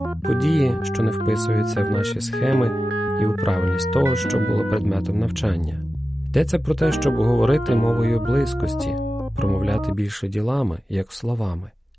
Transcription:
0.00 0.20 E2 medium
0.05 0.13 F4 medium
0.22 0.78 F#2 medium
0.22 0.80 G4 medium
0.79 1.35 G2 medium
0.79 1.21 G4 medium
1.20 1.73 F4 loud
1.36 1.92 A2 medium
1.76 1.93 G4 medium
1.93 2.49 A#2 medium
1.93 2.12 A#4 loud
2.33 2.90 G#4 medium
2.51 3.07 G#2 medium
2.51 2.87 G#3 medium
2.51 2.87 D4 medium
2.51 2.87 G4 medium
2.91 3.35 G#4 loud
3.08 3.64 G2 medium
3.38 3.48 A4 medium
3.48 4.02 A#4 medium
3.65 4.22 F2 medium
4.06 4.77 B4 loud
4.22 4.79 G2 medium
4.22 5.85 F3 medium
4.22 5.85 B3 medium
4.22 5.86 D#4 medium
4.79 5.36 F2 medium
5.37 5.93 D#2 medium
5.95 6.51 C#2 medium
6.52 7.08 C2 medium
6.82 6.92 F#4 medium
6.92 7.08 G3 medium
6.92 7.09 A#3 medium
6.92 7.09 D#4 medium
6.92 7.51 G4 medium
7.10 7.65 A#1 medium
7.48 8.07 F4 medium
7.67 8.23 G1 medium
7.67 8.03 G3 medium
7.67 8.03 A#3 medium
7.67 8.03 D#4 medium
8.05 8.24 D#4 medium
8.24 8.80 C2 medium
8.24 8.65 F4 medium
8.62 8.82 D#4 medium
8.79 9.36 A1 medium
8.79 9.21 C#4 medium
9.20 9.28 C4 medium
9.38 9.93 C2 medium
9.38 9.68 C#4 medium
9.69 9.78 C#4 medium
9.78 9.93 D#4 loud

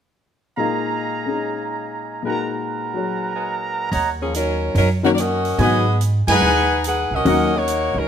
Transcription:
0.57 2.21 A#2 soft
0.57 1.24 G#3 soft
0.57 1.26 D#4 soft
0.57 2.25 F4 soft
0.57 2.26 A#4 soft
0.57 2.25 D#5 medium
0.57 2.25 F5 medium
0.57 2.24 G#5 medium
0.57 2.24 A#5 medium
1.26 2.22 G#3 soft
1.26 2.25 C#4 soft
1.26 2.24 D#4 soft
1.26 2.26 G#4 soft
2.23 3.91 A#2 soft
2.23 3.92 G#3 soft
2.23 3.92 D#4 soft
2.23 2.93 F#4 soft
2.23 3.92 A#4 medium
2.23 3.35 B4 medium
2.23 3.35 F#5 medium
2.23 3.35 G#5 medium
2.23 3.91 A#5 medium
2.27 3.93 A#4 soft
2.94 3.92 F#3 soft
2.94 3.92 F#4 soft
2.94 3.93 G#4 soft
2.94 3.94 C#5 soft
3.36 3.92 B4 medium
3.36 3.91 D#5 medium
3.36 3.91 F#5 medium
3.36 3.92 G#5 medium
3.92 4.71 D#2 medium
3.92 4.11 C#5 medium
3.92 4.11 D#5 medium
3.92 4.11 F#5 medium
3.92 4.11 A#5 medium
3.92 kick soft
3.92 open hi-hat soft
4.21 4.34 F3 medium
4.21 4.34 A#3 medium
4.21 4.34 C#4 medium
4.21 4.34 G#4 medium
4.34 4.74 F#3 medium
4.34 4.74 C#4 medium
4.34 4.74 D#4 medium
4.34 4.74 A#4 medium
4.34 closed hi-hat medium
4.75 5.55 F#2 medium
4.75 4.89 F#3 medium
4.75 4.89 C#4 medium
4.75 4.89 D#4 medium
4.75 4.89 A#4 medium
4.75 kick soft
4.75 open hi-hat soft
5.03 5.16 D#3 medium
5.03 5.16 F#3 medium
5.03 5.16 A#3 medium
5.03 5.09 A#3 medium
5.03 5.16 C#4 soft
5.03 5.09 D#4 medium
5.03 5.16 F#4 medium
5.03 5.09 F#4 medium
5.03 5.09 C#5 medium
5.15 5.19 D5 medium
5.15 closed hi-hat medium
5.20 5.60 C#4 medium
5.20 5.60 F#4 medium
5.20 5.60 A#4 medium
5.20 5.60 D#5 medium
5.45 open hi-hat soft
5.59 6.24 G#2 medium
5.59 5.84 D#3 soft
5.59 5.84 F#3 soft
5.59 5.84 G#3 soft
5.59 5.84 B3 soft
5.59 5.99 B3 medium
5.59 5.84 F#4 medium
5.59 5.99 F#4 medium
5.59 5.99 G#4 medium
5.59 5.77 B4 medium
5.59 5.77 D#5 medium
5.59 5.99 D#5 loud
5.59 5.77 F#5 medium
5.59 5.77 G#5 medium
5.59 kick soft
5.59 open hi-hat soft
6.01 closed hi-hat medium
6.27 6.41 F#2 medium
6.27 6.81 D#4 loud
6.27 6.81 G#4 loud
6.27 6.81 B4 loud
6.27 6.82 B4 loud
6.27 6.81 D#5 medium
6.27 6.81 F#5 medium
6.27 6.81 F#5 loud
6.27 6.81 G#5 loud
6.27 snare medium
6.27 ride medium
6.41 7.07 D#2 medium
6.84 7.11 D#4 medium
6.84 7.11 G#4 medium
6.84 7.11 B4 medium
6.84 7.11 F#5 loud
6.84 closed hi-hat medium
7.11 7.25 C#2 medium
7.11 7.55 C#4 medium
7.11 7.55 F#4 medium
7.11 7.54 A#4 medium
7.11 7.54 D#5 loud
7.25 7.90 D#2 medium
7.25 7.50 D#3 medium
7.25 7.50 F#3 medium
7.25 7.50 A#3 medium
7.25 7.50 C#4 medium
7.25 7.50 F#4 medium
7.25 7.44 A#4 medium
7.25 7.44 C#5 medium
7.25 7.44 D#5 medium
7.25 7.44 F#5 medium
7.25 kick soft
7.25 open hi-hat medium
7.56 7.96 A#3 medium
7.56 7.96 D#4 medium
7.56 7.96 F#4 medium
7.56 7.96 C#5 loud
7.68 closed hi-hat medium
7.94 8.08 C#2 medium
7.94 8.08 F#3 medium
7.94 8.08 C#4 medium
7.94 8.08 D#4 medium
7.94 8.08 A#4 medium

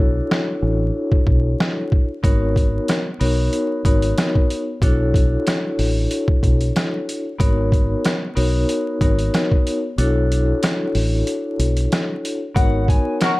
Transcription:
0.00 0.20 B1 loud
0.00 2.04 D4 loud
0.00 2.04 E4 medium
0.00 2.04 F#4 medium
0.00 2.05 A4 medium
0.00 2.05 C#5 loud
0.31 cross-stick loud
0.31 snare loud
0.63 0.90 A1 medium
1.12 kick medium
1.27 1.54 B1 medium
1.27 kick medium
1.60 cross-stick medium
1.60 snare loud
1.92 kick medium
2.23 2.78 G#1 loud
2.23 2.98 B3 medium
2.23 2.98 D#4 medium
2.23 2.99 F#4 medium
2.23 2.99 A#4 medium
2.23 2.99 C#5 loud
2.23 kick loud
2.23 closed hi-hat medium
2.56 kick loud
2.56 closed hi-hat medium
2.88 cross-stick loud
2.88 snare loud
2.88 closed hi-hat loud
3.20 3.48 B1 medium
3.20 3.80 B3 medium
3.20 3.80 D#4 medium
3.20 3.80 F#4 medium
3.20 3.80 A#4 medium
3.20 3.81 C#5 loud
3.20 open hi-hat medium
3.53 closed hi-hat medium
3.85 4.12 G#1 medium
3.85 4.60 B3 medium
3.85 4.60 D#4 medium
3.85 4.60 F#4 medium
3.85 4.61 A#4 medium
3.85 4.61 C#5 loud
3.85 kick medium
3.85 closed hi-hat medium
4.02 closed hi-hat medium
4.18 cross-stick medium
4.18 snare loud
4.18 closed hi-hat medium
4.35 kick loud
4.50 closed hi-hat medium
4.82 5.36 B1 loud
4.82 7.21 D4 loud
4.82 7.21 E4 medium
4.82 7.21 F#4 medium
4.82 7.21 A4 medium
4.82 7.21 C#5 loud
4.82 kick loud
4.82 closed hi-hat medium
5.14 kick loud
5.14 closed hi-hat medium
5.47 cross-stick loud
5.47 snare loud
5.47 closed hi-hat loud
5.79 6.06 A1 medium
5.79 open hi-hat medium
6.11 closed hi-hat medium
6.28 kick medium
6.43 6.70 B1 loud
6.43 kick medium
6.43 closed hi-hat medium
6.61 closed hi-hat medium
6.76 cross-stick medium
6.76 snare loud
6.76 closed hi-hat medium
7.09 closed hi-hat medium
7.39 7.94 G#1 loud
7.39 8.14 B3 loud
7.39 8.15 D#4 medium
7.39 8.15 F#4 medium
7.39 8.15 A#4 medium
7.39 8.15 C#5 loud
7.39 kick loud
7.39 closed hi-hat medium
7.72 kick loud
7.72 closed hi-hat medium
8.05 cross-stick loud
8.05 snare loud
8.05 closed hi-hat loud
8.35 8.64 B1 medium
8.35 8.96 B3 loud
8.35 8.96 D#4 medium
8.35 8.96 F#4 medium
8.35 8.96 A#4 medium
8.35 8.96 C#5 loud
8.35 open hi-hat medium
8.69 closed hi-hat medium
9.01 9.28 G#1 medium
9.01 9.76 B3 medium
9.01 9.76 D#4 medium
9.01 9.76 F#4 medium
9.01 9.77 A#4 medium
9.01 9.77 C#5 loud
9.01 kick medium
9.01 closed hi-hat medium
9.19 closed hi-hat medium
9.34 cross-stick medium
9.34 snare loud
9.34 closed hi-hat medium
9.52 kick medium
9.67 closed hi-hat medium
9.98 10.52 B1 loud
9.98 12.37 D4 medium
9.98 12.37 E4 medium
9.98 12.37 F#4 medium
9.98 12.37 A4 medium
9.98 12.37 C#5 loud
9.98 closed hi-hat medium
10.32 closed hi-hat medium
10.63 cross-stick loud
10.63 snare loud
10.63 closed hi-hat loud
10.95 11.22 A1 medium
10.95 open hi-hat medium
11.27 closed hi-hat medium
11.59 11.86 B1 medium
11.59 closed hi-hat medium
11.77 closed hi-hat medium
11.92 cross-stick medium
11.92 snare loud
11.92 closed hi-hat medium
12.25 closed hi-hat medium
12.55 12.98 G#1 loud
12.55 13.30 B3 loud
12.55 13.31 D#4 medium
12.55 13.31 F#4 medium
12.55 13.31 A#4 medium
12.55 13.31 C#5 loud
12.55 12.85 F#5 loud
12.55 kick loud
12.55 closed hi-hat medium
12.88 13.18 G#5 medium
12.88 kick loud
12.88 closed hi-hat medium
13.21 13.32 F#4 medium
13.21 13.32 A#4 loud
13.21 13.32 C#5 loud
13.21 13.40 F#5 medium
13.21 cross-stick loud
13.21 snare loud
13.21 closed hi-hat loud

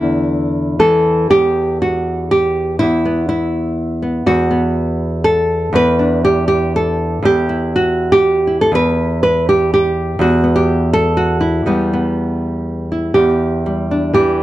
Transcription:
0.00 1.29 E2 medium
0.00 0.79 D3 medium
0.00 0.79 E4 medium
0.79 1.27 E3 medium
0.79 1.30 A4 loud
1.30 2.79 E2 medium
1.30 1.80 G4 loud
1.82 2.31 F#4 medium
2.31 2.79 G4 medium
2.79 4.25 E2 medium
2.79 3.28 E4 medium
3.05 4.02 B3 soft
3.29 4.26 E4 medium
4.02 4.50 B3 soft
4.26 5.71 E2 medium
4.26 5.24 F#4 loud
4.51 5.99 B3 soft
5.24 5.73 A4 medium
5.73 7.21 E2 medium
5.73 6.24 B4 loud
5.99 7.20 D4 soft
6.25 6.47 G4 medium
6.48 6.72 G4 medium
6.76 7.24 A4 medium
7.22 8.71 E2 medium
7.22 8.11 G4 loud
7.49 7.75 E4 soft
7.76 8.47 F#4 medium
8.12 8.60 G4 loud
8.47 8.68 E4 soft
8.61 8.72 A4 medium
8.72 10.18 E2 medium
8.72 9.22 B4 loud
9.23 9.46 B4 medium
9.49 9.71 G4 medium
9.74 10.21 G4 medium
10.19 11.65 E2 medium
10.19 11.06 F#4 medium
10.44 11.67 B3 soft
10.56 10.93 G4 medium
10.93 11.40 A4 loud
11.17 11.66 F#4 medium
11.41 12.90 E4 medium
11.66 13.14 E2 medium
11.66 13.13 G3 soft
11.66 11.91 B3 medium
11.93 13.14 B3 soft
12.92 13.13 E4 soft
13.14 14.43 E2 medium
13.14 14.13 G4 medium
13.66 14.43 G3 soft
13.91 14.43 D4 soft
14.13 14.43 E3 medium
14.13 14.43 G4 medium

